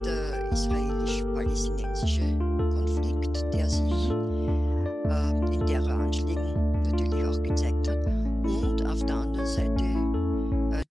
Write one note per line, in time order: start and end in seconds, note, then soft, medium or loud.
0.00 0.48 G1 loud
0.00 0.14 A#3 medium
0.00 0.70 G4 medium
0.00 0.52 A4 medium
0.00 0.71 A#4 medium
0.33 1.46 G5 medium
0.52 0.70 G1 loud
0.52 1.65 A#3 loud
0.71 1.43 G1 loud
0.71 1.45 G4 medium
0.90 2.03 A4 medium
1.08 2.03 A#4 medium
1.46 2.00 G1 loud
1.46 2.03 G4 medium
1.84 2.03 G5 medium
2.03 2.57 D2 loud
2.03 3.16 A3 medium
2.22 2.96 D4 medium
2.40 3.54 F4 medium
2.59 3.50 D2 loud
2.59 3.73 A4 medium
2.97 3.71 D4 medium
3.35 4.48 D5 medium
3.54 3.72 D2 loud
3.54 4.67 A3 medium
3.73 4.12 D2 loud
3.73 4.47 D4 medium
3.91 5.05 F4 medium
4.10 4.31 A2 loud
4.10 5.23 A4 medium
4.29 4.47 D2 medium
4.48 4.78 D2 loud
4.48 5.22 D4 medium
4.77 4.85 F2 loud
4.86 5.99 D5 loud
5.05 5.59 D2 loud
5.05 6.18 A3 loud
5.24 5.98 D4 medium
5.42 6.56 F4 medium
5.61 6.52 D2 loud
5.61 6.74 A4 medium
5.99 6.73 D4 medium
6.37 7.50 D5 medium
6.56 6.74 D2 loud
6.56 7.69 A3 medium
6.74 7.47 D2 loud
6.74 7.49 D4 medium
6.93 8.07 F4 medium
7.12 8.07 A4 loud
7.50 8.04 D2 loud
7.50 8.06 D4 medium
7.88 8.06 D5 medium
8.06 8.61 A1 loud
8.06 9.20 A3 loud
8.25 9.00 C#4 medium
8.44 9.57 E4 medium
8.63 9.54 A1 loud
8.63 9.76 A4 medium
9.01 9.75 C#4 medium
9.39 10.52 C#5 medium
9.57 9.76 A1 loud
9.57 10.71 A3 medium
9.76 10.16 A1 loud
9.76 10.51 C#4 medium
9.95 10.82 E4 medium
10.14 10.34 E2 loud
10.14 10.82 A4 medium
10.33 10.51 A1 medium
10.52 10.82 A1 loud
10.52 10.82 C#4 medium